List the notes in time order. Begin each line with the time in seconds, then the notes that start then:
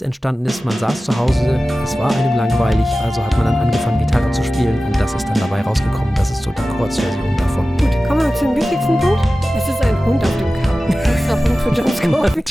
0.48 snare
0.70 snare
0.88 snare
1.10 snare
1.27 D2 D3 C4 F4 A4 D5 A5, kick, closed hi-hat, muted conga, low conga
1.31 D5
1.69 C4 F4 A4 D5, closed hi-hat
1.91 muted fingered electric bass stroke, high conga
2.09 F5, muted clean electric guitar stroke, snare, closed hi-hat
2.32 muted clean electric guitar stroke, muted conga, high conga
2.50 C2 C4 F4 A4 D5 F5, closed hi-hat, high conga, low conga
2.72 muted clean electric guitar stroke, kick
2.91 G5, muted clean electric guitar stroke, closed hi-hat
3.13 muted conga
3.30 D2 D3 C4 F4 A4 D5 E5, kick, closed hi-hat
3.46 F5
3.54 muted clean electric guitar stroke
3.72 C4 F4 A4 D5, muted fingered electric bass stroke, snare, closed hi-hat, muted conga, high conga
3.94 D2, muted clean electric guitar stroke, muted conga
4.12 C2 C3 A#3 C4 F4 G4 A#4 D5 G5, kick, closed hi-hat, high conga, low conga
4.36 muted clean electric guitar stroke
4.54 closed hi-hat, muted conga, low conga
4.77 muted conga
4.94 C4 F4 A#4 D5, kick, closed hi-hat
5.16 muted fingered electric bass stroke, high conga
5.35 muted clean electric guitar stroke, snare, closed hi-hat
5.58 muted clean electric guitar stroke, muted conga, high conga
5.75 C2 C4 F4 A#4 D5, kick, closed hi-hat, high conga, low conga
5.98 muted clean electric guitar stroke
6.16 muted clean electric guitar stroke, kick, closed hi-hat
6.39 muted conga
6.56 A1 C3 A#3 C4 F4 A4 A#4 D5 E5 A5, closed hi-hat
6.79 muted clean electric guitar stroke
6.97 C4 F4 A#4 D5, snare, closed hi-hat, muted conga, high conga
7.19 G1, muted clean electric guitar stroke
7.37 F1 C3 A#3 C4 F4 A#4 D5, kick, closed hi-hat, high conga, low conga
7.60 muted clean electric guitar stroke
7.79 A#1 A#3 F4 G4 A#4 D5 A#5, kick, closed hi-hat, low conga
8.02 muted conga
8.20 D4 G4 A#4 D5, closed hi-hat
8.43 muted fingered electric bass stroke, high conga
8.61 C5 F5 C6, muted clean electric guitar stroke, snare, closed hi-hat
8.83 muted clean electric guitar stroke, muted conga, high conga
9.01 F1 D4 G4 A#4 D5 G5, closed hi-hat, high conga, low conga
9.23 kick, snare
9.42 E5, muted clean electric guitar stroke, closed hi-hat
9.65 muted conga
9.82 G1 A#3 D4 F4 G4 A#4 D5 E5, kick, closed hi-hat
10.05 muted clean electric guitar stroke
10.22 E1 E3 B3 E4 G#4 B4 D5 B5, snare, closed hi-hat, muted conga, high conga
10.46 E1, muted clean electric guitar stroke, muted conga
10.63 E3 B3 E4 G#4 D5, kick, closed hi-hat, high conga, low conga
10.80 E5
10.86 A1 D5, muted clean electric guitar stroke
11.03 D2 D3 C4 F4 D5 E5 D6, kick, closed hi-hat, muted conga, low conga
11.28 muted conga
11.45 C4 F4 A4 E5, kick, closed hi-hat
11.68 muted fingered electric bass stroke, high conga
11.87 muted clean electric guitar stroke, snare, closed hi-hat, muted conga
12.08 muted clean electric guitar stroke, muted conga, high conga
12.27 C2 C4 F4 A4 E5, kick, closed hi-hat, high conga, low conga